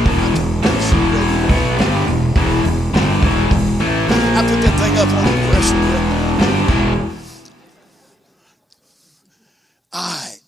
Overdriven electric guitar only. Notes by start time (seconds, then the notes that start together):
0.05 E2 B2 E3
0.34 E2 B2
0.63 A2 E3 A3
0.91 E2 B2 E3
1.49 B2 F#3 B3
1.77 G2 D3 G3
2.07 E2 B2
2.36 E2 B2 E3
2.65 E2 B2
2.94 G2 D3 G3
3.22 E2 B2 E3
3.51 E2 B2
3.80 A2 E3 A3
4.09 A#2 F3 A#3
4.65 G2 D3 G3
5.24 B2 F#3 B3
5.53 E2 B2 E3
6.39 G2 D3 G3
6.68 E2 B2 E3